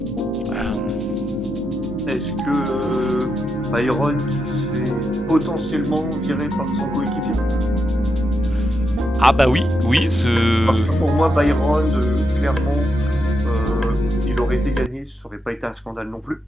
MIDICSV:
0, 0, Header, 1, 5, 480
1, 0, Start_track
1, 0, Tempo, 550459
1, 637, Time_signature, 4, 2, 24, 8
1, 12957, End_track
2, 0, Start_track
2, 0, Title_t, "Tine electric piano"
2, 0, Program_c, 0, 4
2, 0, Control_c, 0, 64, 127
2, 0, Note_on_c, 0, 58, 73
2, 0, Note_on_c, 0, 61, 69
2, 0, Note_on_c, 0, 63, 68
2, 0, Note_on_c, 0, 68, 68
2, 0, Note_on_c, 0, 72, 83
2, 113, Note_off_c, 0, 58, 0
2, 121, Note_off_c, 0, 61, 0
2, 130, Note_off_c, 0, 63, 0
2, 138, Note_off_c, 0, 68, 0
2, 145, Note_on_c, 0, 58, 73
2, 154, Note_on_c, 0, 61, 63
2, 162, Note_on_c, 0, 64, 66
2, 167, Control_c, 0, 64, 0
2, 168, Note_off_c, 0, 72, 0
2, 170, Note_on_c, 0, 67, 63
2, 179, Note_on_c, 0, 72, 80
2, 333, Control_c, 0, 64, 127
2, 608, Note_on_c, 0, 56, 75
2, 625, Note_on_c, 0, 60, 67
2, 631, Note_off_c, 0, 58, 0
2, 635, Note_off_c, 0, 61, 0
2, 639, Note_off_c, 0, 64, 0
2, 642, Note_on_c, 0, 63, 67
2, 643, Note_off_c, 0, 67, 0
2, 648, Note_off_c, 0, 72, 0
2, 648, Control_c, 0, 64, 0
2, 659, Note_on_c, 0, 65, 68
2, 675, Note_on_c, 0, 72, 81
2, 800, Control_c, 0, 64, 127
2, 2081, Note_on_c, 0, 80, 72
2, 2269, Note_off_c, 0, 56, 0
2, 2277, Note_off_c, 0, 60, 0
2, 2286, Note_off_c, 0, 63, 0
2, 2288, Note_on_c, 0, 56, 70
2, 2294, Note_off_c, 0, 65, 0
2, 2303, Note_off_c, 0, 72, 0
2, 2304, Note_on_c, 0, 61, 63
2, 2321, Note_on_c, 0, 63, 62
2, 2328, Control_c, 0, 64, 0
2, 2338, Note_on_c, 0, 65, 63
2, 2355, Note_on_c, 0, 72, 76
2, 2478, Control_c, 0, 64, 127
2, 2525, Note_off_c, 0, 80, 0
2, 4187, Note_off_c, 0, 56, 0
2, 4195, Note_off_c, 0, 61, 0
2, 4204, Note_off_c, 0, 63, 0
2, 4208, Note_on_c, 0, 56, 65
2, 4212, Note_off_c, 0, 65, 0
2, 4221, Note_off_c, 0, 72, 0
2, 4225, Note_on_c, 0, 60, 63
2, 4242, Note_on_c, 0, 65, 59
2, 4247, Control_c, 0, 64, 0
2, 4258, Note_on_c, 0, 66, 64
2, 4275, Note_on_c, 0, 70, 76
2, 4403, Control_c, 0, 64, 127
2, 5682, Note_on_c, 0, 82, 64
2, 5869, Note_off_c, 0, 56, 0
2, 5877, Note_off_c, 0, 60, 0
2, 5885, Note_off_c, 0, 65, 0
2, 5894, Note_off_c, 0, 66, 0
2, 5902, Note_off_c, 0, 70, 0
2, 5902, Note_off_c, 0, 82, 0
2, 5905, Note_on_c, 0, 56, 55
2, 5913, Note_on_c, 0, 60, 52
2, 5921, Note_on_c, 0, 65, 51
2, 5921, Note_on_c, 0, 80, 69
2, 5930, Note_on_c, 0, 66, 48
2, 5938, Note_on_c, 0, 71, 48
2, 5993, Note_off_c, 0, 71, 0
2, 5995, Note_on_c, 0, 72, 61
2, 6142, Note_off_c, 0, 80, 0
2, 6162, Note_on_c, 0, 78, 66
2, 6368, Note_on_c, 0, 58, 77
2, 6383, Note_off_c, 0, 78, 0
2, 6385, Note_on_c, 0, 61, 64
2, 6391, Note_off_c, 0, 56, 0
2, 6395, Note_off_c, 0, 60, 0
2, 6399, Note_off_c, 0, 65, 0
2, 6402, Note_on_c, 0, 63, 65
2, 6403, Note_off_c, 0, 66, 0
2, 6406, Control_c, 0, 64, 0
2, 6418, Note_on_c, 0, 68, 64
2, 6425, Note_off_c, 0, 72, 0
2, 6435, Note_on_c, 0, 72, 82
2, 6541, Control_c, 0, 64, 127
2, 7793, Note_off_c, 0, 58, 0
2, 7802, Note_off_c, 0, 61, 0
2, 7810, Note_off_c, 0, 63, 0
2, 7819, Note_off_c, 0, 68, 0
2, 7825, Note_on_c, 0, 58, 73
2, 7827, Note_off_c, 0, 72, 0
2, 7833, Note_on_c, 0, 61, 65
2, 7842, Note_on_c, 0, 64, 69
2, 7849, Control_c, 0, 64, 0
2, 7850, Note_on_c, 0, 67, 65
2, 7858, Note_on_c, 0, 72, 79
2, 7981, Control_c, 0, 64, 127
2, 8288, Note_on_c, 0, 56, 72
2, 8305, Note_on_c, 0, 60, 70
2, 8311, Note_off_c, 0, 58, 0
2, 8315, Note_off_c, 0, 61, 0
2, 8319, Note_off_c, 0, 64, 0
2, 8321, Note_on_c, 0, 63, 69
2, 8323, Note_off_c, 0, 67, 0
2, 8327, Note_off_c, 0, 72, 0
2, 8328, Control_c, 0, 64, 0
2, 8338, Note_on_c, 0, 65, 67
2, 8355, Note_on_c, 0, 72, 79
2, 8459, Control_c, 0, 64, 127
2, 9512, Note_off_c, 0, 72, 0
2, 9521, Note_on_c, 0, 75, 60
2, 9527, Note_on_c, 0, 70, 50
2, 9651, Note_off_c, 0, 75, 0
2, 9654, Note_off_c, 0, 70, 0
2, 9660, Note_on_c, 0, 80, 68
2, 9665, Note_on_c, 0, 75, 59
2, 9754, Note_off_c, 0, 80, 0
2, 9756, Note_off_c, 0, 75, 0
2, 9761, Note_on_c, 0, 77, 70
2, 9766, Note_on_c, 0, 72, 58
2, 9891, Note_off_c, 0, 77, 0
2, 9894, Note_off_c, 0, 72, 0
2, 9900, Note_on_c, 0, 75, 61
2, 9906, Note_on_c, 0, 70, 55
2, 9948, Note_off_c, 0, 56, 0
2, 9957, Note_off_c, 0, 60, 0
2, 9965, Note_off_c, 0, 63, 0
2, 9967, Note_on_c, 0, 56, 68
2, 9974, Note_off_c, 0, 65, 0
2, 9984, Note_on_c, 0, 61, 62
2, 10001, Note_on_c, 0, 63, 66
2, 10008, Control_c, 0, 64, 0
2, 10017, Note_on_c, 0, 65, 60
2, 10034, Note_on_c, 0, 72, 75
2, 10126, Note_off_c, 0, 75, 0
2, 10129, Note_off_c, 0, 70, 0
2, 10139, Control_c, 0, 64, 127
2, 11867, Note_off_c, 0, 56, 0
2, 11875, Note_off_c, 0, 61, 0
2, 11884, Note_off_c, 0, 63, 0
2, 11889, Note_on_c, 0, 56, 67
2, 11892, Note_off_c, 0, 65, 0
2, 11900, Note_off_c, 0, 72, 0
2, 11905, Note_on_c, 0, 60, 64
2, 11922, Note_on_c, 0, 65, 63
2, 11927, Control_c, 0, 64, 0
2, 11939, Note_on_c, 0, 66, 65
2, 11955, Note_on_c, 0, 70, 73
2, 12061, Control_c, 0, 64, 127
2, 12957, Note_off_c, 0, 56, 0
2, 12957, Note_off_c, 0, 60, 0
2, 12957, Note_off_c, 0, 65, 0
2, 12957, Note_off_c, 0, 66, 0
2, 12957, Note_off_c, 0, 70, 0
2, 12957, End_track
3, 0, Start_track
3, 0, Title_t, "Ambient pad"
3, 0, Program_c, 1, 92
3, 0, Note_on_c, 1, 56, 85
3, 0, Note_on_c, 1, 58, 75
3, 0, Note_on_c, 1, 61, 93
3, 142, Note_off_c, 1, 56, 0
3, 142, Note_off_c, 1, 61, 0
3, 617, Note_off_c, 1, 58, 0
3, 635, Note_on_c, 1, 53, 86
3, 635, Note_on_c, 1, 63, 96
3, 636, Note_on_c, 1, 56, 74
3, 2299, Note_off_c, 1, 53, 0
3, 2316, Note_on_c, 1, 49, 81
3, 2316, Note_on_c, 1, 65, 89
3, 2316, Note_on_c, 1, 72, 76
3, 4201, Note_off_c, 1, 56, 0
3, 4201, Note_off_c, 1, 63, 0
3, 4217, Note_off_c, 1, 49, 0
3, 4217, Note_off_c, 1, 65, 0
3, 4217, Note_off_c, 1, 72, 0
3, 4236, Note_on_c, 1, 54, 83
3, 4236, Note_on_c, 1, 56, 75
3, 4236, Note_on_c, 1, 60, 94
3, 6375, Note_off_c, 1, 54, 0
3, 6375, Note_off_c, 1, 60, 0
3, 6397, Note_on_c, 1, 58, 77
3, 7801, Note_off_c, 1, 56, 0
3, 8298, Note_off_c, 1, 58, 0
3, 8316, Note_on_c, 1, 53, 84
3, 8316, Note_on_c, 1, 56, 74
3, 8316, Note_on_c, 1, 63, 96
3, 9980, Note_off_c, 1, 53, 0
3, 9996, Note_on_c, 1, 49, 82
3, 9996, Note_on_c, 1, 65, 87
3, 9996, Note_on_c, 1, 72, 75
3, 11881, Note_off_c, 1, 63, 0
3, 11897, Note_off_c, 1, 49, 0
3, 11897, Note_off_c, 1, 65, 0
3, 11917, Note_on_c, 1, 54, 82
3, 12957, Note_off_c, 1, 54, 0
3, 12957, Note_off_c, 1, 56, 0
3, 12957, Note_off_c, 1, 72, 0
3, 12957, End_track
4, 0, Start_track
4, 0, Title_t, "Analog synth bass"
4, 0, Program_c, 2, 38
4, 6396, Note_on_c, 2, 34, 84
4, 7808, Note_off_c, 2, 34, 0
4, 7836, Note_on_c, 2, 36, 85
4, 8307, Note_off_c, 2, 36, 0
4, 8316, Note_on_c, 2, 41, 84
4, 9963, Note_off_c, 2, 41, 0
4, 9996, Note_on_c, 2, 37, 88
4, 11881, Note_off_c, 2, 37, 0
4, 11917, Note_on_c, 2, 32, 86
4, 12957, Note_off_c, 2, 32, 0
4, 12957, End_track
5, 0, Start_track
5, 0, Title_t, "Drums"
5, 56, Note_on_c, 9, 82, 41
5, 143, Note_off_c, 9, 82, 0
5, 156, Note_on_c, 9, 82, 66
5, 243, Note_off_c, 9, 82, 0
5, 295, Note_on_c, 9, 82, 56
5, 382, Note_off_c, 9, 82, 0
5, 395, Note_on_c, 9, 82, 81
5, 482, Note_off_c, 9, 82, 0
5, 538, Note_on_c, 9, 82, 44
5, 625, Note_off_c, 9, 82, 0
5, 637, Note_on_c, 9, 82, 70
5, 724, Note_off_c, 9, 82, 0
5, 777, Note_on_c, 9, 82, 53
5, 864, Note_off_c, 9, 82, 0
5, 876, Note_on_c, 9, 82, 82
5, 963, Note_off_c, 9, 82, 0
5, 1016, Note_on_c, 9, 82, 54
5, 1103, Note_off_c, 9, 82, 0
5, 1116, Note_on_c, 9, 82, 65
5, 1203, Note_off_c, 9, 82, 0
5, 1255, Note_on_c, 9, 82, 49
5, 1342, Note_off_c, 9, 82, 0
5, 1357, Note_on_c, 9, 82, 80
5, 1444, Note_off_c, 9, 82, 0
5, 1496, Note_on_c, 9, 82, 47
5, 1583, Note_off_c, 9, 82, 0
5, 1597, Note_on_c, 9, 82, 70
5, 1684, Note_off_c, 9, 82, 0
5, 1735, Note_on_c, 9, 82, 52
5, 1823, Note_off_c, 9, 82, 0
5, 1837, Note_on_c, 9, 82, 79
5, 1924, Note_off_c, 9, 82, 0
5, 1976, Note_on_c, 9, 82, 41
5, 2063, Note_off_c, 9, 82, 0
5, 2077, Note_on_c, 9, 82, 64
5, 2164, Note_off_c, 9, 82, 0
5, 2215, Note_on_c, 9, 82, 57
5, 2303, Note_off_c, 9, 82, 0
5, 2315, Note_on_c, 9, 82, 84
5, 2402, Note_off_c, 9, 82, 0
5, 2457, Note_on_c, 9, 82, 47
5, 2544, Note_off_c, 9, 82, 0
5, 2556, Note_on_c, 9, 82, 66
5, 2643, Note_off_c, 9, 82, 0
5, 2696, Note_on_c, 9, 82, 56
5, 2783, Note_off_c, 9, 82, 0
5, 2796, Note_on_c, 9, 82, 87
5, 2883, Note_off_c, 9, 82, 0
5, 2934, Note_on_c, 9, 82, 56
5, 3021, Note_off_c, 9, 82, 0
5, 3035, Note_on_c, 9, 82, 61
5, 3122, Note_off_c, 9, 82, 0
5, 3174, Note_on_c, 9, 82, 47
5, 3261, Note_off_c, 9, 82, 0
5, 3276, Note_on_c, 9, 82, 79
5, 3363, Note_off_c, 9, 82, 0
5, 3415, Note_on_c, 9, 82, 49
5, 3502, Note_off_c, 9, 82, 0
5, 3516, Note_on_c, 9, 82, 72
5, 3604, Note_off_c, 9, 82, 0
5, 3656, Note_on_c, 9, 82, 54
5, 3743, Note_off_c, 9, 82, 0
5, 3756, Note_on_c, 9, 82, 78
5, 3844, Note_off_c, 9, 82, 0
5, 3896, Note_on_c, 9, 82, 43
5, 3983, Note_off_c, 9, 82, 0
5, 3996, Note_on_c, 9, 82, 65
5, 4083, Note_off_c, 9, 82, 0
5, 4135, Note_on_c, 9, 82, 54
5, 4222, Note_off_c, 9, 82, 0
5, 4235, Note_on_c, 9, 82, 81
5, 4322, Note_off_c, 9, 82, 0
5, 4377, Note_on_c, 9, 82, 45
5, 4465, Note_off_c, 9, 82, 0
5, 4476, Note_on_c, 9, 82, 70
5, 4563, Note_off_c, 9, 82, 0
5, 4616, Note_on_c, 9, 82, 53
5, 4703, Note_off_c, 9, 82, 0
5, 4716, Note_on_c, 9, 82, 87
5, 4803, Note_off_c, 9, 82, 0
5, 4855, Note_on_c, 9, 82, 57
5, 4942, Note_off_c, 9, 82, 0
5, 4956, Note_on_c, 9, 82, 66
5, 5043, Note_off_c, 9, 82, 0
5, 5095, Note_on_c, 9, 82, 47
5, 5182, Note_off_c, 9, 82, 0
5, 5196, Note_on_c, 9, 82, 87
5, 5284, Note_off_c, 9, 82, 0
5, 5335, Note_on_c, 9, 82, 48
5, 5423, Note_off_c, 9, 82, 0
5, 5436, Note_on_c, 9, 82, 73
5, 5524, Note_off_c, 9, 82, 0
5, 5576, Note_on_c, 9, 82, 55
5, 5663, Note_off_c, 9, 82, 0
5, 5676, Note_on_c, 9, 82, 75
5, 5764, Note_off_c, 9, 82, 0
5, 5816, Note_on_c, 9, 82, 41
5, 5903, Note_off_c, 9, 82, 0
5, 5916, Note_on_c, 9, 82, 65
5, 6004, Note_off_c, 9, 82, 0
5, 6056, Note_on_c, 9, 82, 57
5, 6143, Note_off_c, 9, 82, 0
5, 6156, Note_on_c, 9, 82, 79
5, 6243, Note_off_c, 9, 82, 0
5, 6297, Note_on_c, 9, 82, 46
5, 6385, Note_off_c, 9, 82, 0
5, 6396, Note_on_c, 9, 82, 67
5, 6483, Note_off_c, 9, 82, 0
5, 6537, Note_on_c, 9, 82, 53
5, 6624, Note_off_c, 9, 82, 0
5, 6637, Note_on_c, 9, 82, 82
5, 6724, Note_off_c, 9, 82, 0
5, 6776, Note_on_c, 9, 82, 54
5, 6863, Note_off_c, 9, 82, 0
5, 6876, Note_on_c, 9, 82, 66
5, 6964, Note_off_c, 9, 82, 0
5, 7015, Note_on_c, 9, 82, 51
5, 7103, Note_off_c, 9, 82, 0
5, 7117, Note_on_c, 9, 82, 85
5, 7204, Note_off_c, 9, 82, 0
5, 7256, Note_on_c, 9, 82, 47
5, 7343, Note_off_c, 9, 82, 0
5, 7357, Note_on_c, 9, 82, 72
5, 7444, Note_off_c, 9, 82, 0
5, 7496, Note_on_c, 9, 82, 52
5, 7583, Note_off_c, 9, 82, 0
5, 7597, Note_on_c, 9, 82, 77
5, 7684, Note_off_c, 9, 82, 0
5, 7736, Note_on_c, 9, 82, 43
5, 7823, Note_off_c, 9, 82, 0
5, 7837, Note_on_c, 9, 82, 66
5, 7924, Note_off_c, 9, 82, 0
5, 7975, Note_on_c, 9, 82, 56
5, 8062, Note_off_c, 9, 82, 0
5, 8075, Note_on_c, 9, 82, 84
5, 8162, Note_off_c, 9, 82, 0
5, 8217, Note_on_c, 9, 82, 47
5, 8304, Note_off_c, 9, 82, 0
5, 8316, Note_on_c, 9, 82, 68
5, 8403, Note_off_c, 9, 82, 0
5, 8456, Note_on_c, 9, 82, 55
5, 8543, Note_off_c, 9, 82, 0
5, 8556, Note_on_c, 9, 82, 86
5, 8643, Note_off_c, 9, 82, 0
5, 8695, Note_on_c, 9, 37, 87
5, 8695, Note_on_c, 9, 82, 57
5, 8782, Note_off_c, 9, 37, 0
5, 8782, Note_off_c, 9, 82, 0
5, 8796, Note_on_c, 9, 82, 63
5, 8883, Note_off_c, 9, 82, 0
5, 8935, Note_on_c, 9, 82, 49
5, 9022, Note_off_c, 9, 82, 0
5, 9036, Note_on_c, 9, 82, 82
5, 9038, Note_on_c, 9, 37, 95
5, 9124, Note_off_c, 9, 82, 0
5, 9125, Note_off_c, 9, 37, 0
5, 9175, Note_on_c, 9, 82, 49
5, 9262, Note_off_c, 9, 82, 0
5, 9276, Note_on_c, 9, 82, 75
5, 9363, Note_off_c, 9, 82, 0
5, 9416, Note_on_c, 9, 82, 53
5, 9503, Note_off_c, 9, 82, 0
5, 9517, Note_on_c, 9, 82, 77
5, 9604, Note_off_c, 9, 82, 0
5, 9656, Note_on_c, 9, 82, 42
5, 9743, Note_off_c, 9, 82, 0
5, 9756, Note_on_c, 9, 82, 64
5, 9844, Note_off_c, 9, 82, 0
5, 9895, Note_on_c, 9, 82, 55
5, 9982, Note_off_c, 9, 82, 0
5, 9995, Note_on_c, 9, 82, 82
5, 10082, Note_off_c, 9, 82, 0
5, 10137, Note_on_c, 9, 82, 47
5, 10224, Note_off_c, 9, 82, 0
5, 10236, Note_on_c, 9, 82, 70
5, 10323, Note_off_c, 9, 82, 0
5, 10377, Note_on_c, 9, 82, 55
5, 10464, Note_off_c, 9, 82, 0
5, 10476, Note_on_c, 9, 82, 82
5, 10563, Note_off_c, 9, 82, 0
5, 10616, Note_on_c, 9, 82, 55
5, 10703, Note_off_c, 9, 82, 0
5, 10716, Note_on_c, 9, 82, 65
5, 10803, Note_off_c, 9, 82, 0
5, 10855, Note_on_c, 9, 82, 48
5, 10942, Note_off_c, 9, 82, 0
5, 10957, Note_on_c, 9, 82, 85
5, 10959, Note_on_c, 9, 37, 96
5, 11044, Note_off_c, 9, 82, 0
5, 11046, Note_off_c, 9, 37, 0
5, 11096, Note_on_c, 9, 82, 48
5, 11183, Note_off_c, 9, 82, 0
5, 11197, Note_on_c, 9, 82, 72
5, 11284, Note_off_c, 9, 82, 0
5, 11336, Note_on_c, 9, 82, 54
5, 11423, Note_off_c, 9, 82, 0
5, 11437, Note_on_c, 9, 82, 79
5, 11524, Note_off_c, 9, 82, 0
5, 11576, Note_on_c, 9, 82, 43
5, 11663, Note_off_c, 9, 82, 0
5, 11677, Note_on_c, 9, 82, 64
5, 11764, Note_off_c, 9, 82, 0
5, 11815, Note_on_c, 9, 82, 55
5, 11903, Note_off_c, 9, 82, 0
5, 11915, Note_on_c, 9, 82, 82
5, 12002, Note_off_c, 9, 82, 0
5, 12055, Note_on_c, 9, 37, 85
5, 12057, Note_on_c, 9, 82, 48
5, 12143, Note_off_c, 9, 37, 0
5, 12144, Note_off_c, 9, 82, 0
5, 12156, Note_on_c, 9, 82, 72
5, 12243, Note_off_c, 9, 82, 0
5, 12296, Note_on_c, 9, 82, 55
5, 12384, Note_off_c, 9, 82, 0
5, 12396, Note_on_c, 9, 82, 84
5, 12483, Note_off_c, 9, 82, 0
5, 12535, Note_on_c, 9, 37, 93
5, 12535, Note_on_c, 9, 82, 58
5, 12622, Note_off_c, 9, 37, 0
5, 12622, Note_off_c, 9, 82, 0
5, 12635, Note_on_c, 9, 82, 66
5, 12722, Note_off_c, 9, 82, 0
5, 12774, Note_on_c, 9, 82, 51
5, 12861, Note_off_c, 9, 82, 0
5, 12876, Note_on_c, 9, 82, 86
5, 12878, Note_on_c, 9, 37, 94
5, 12957, Note_off_c, 9, 37, 0
5, 12957, Note_off_c, 9, 82, 0
5, 12957, End_track
0, 0, End_of_file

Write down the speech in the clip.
Euh, Est-ce que Byron qui se fait potentiellement virer par son coéquipier? Ah bah oui, oui, ce... Parce que pour moi, Byron, euh, clairement, euh, il aurait été gagné, ça aurait pas été un scandale non plus.